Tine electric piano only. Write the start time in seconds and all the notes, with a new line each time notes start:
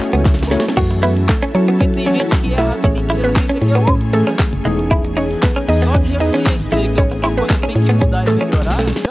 Already playing: A3 C#4 E4 F#4 C#5
0.51 A3 C#4 E4 F#4 C#5
0.77 E3 A3 C#4 F#4
2.06 E3 A3 C#4 F#4
2.84 E3 A3 C#4 G#4
4.13 E3 A3 C#4 G#4
4.65 E3 B3 D#4 G#4
6.20 E3 B3 D#4 G#4
6.72 E3 A3 C#4 G#4
8.27 E3 A3 C#4 G#4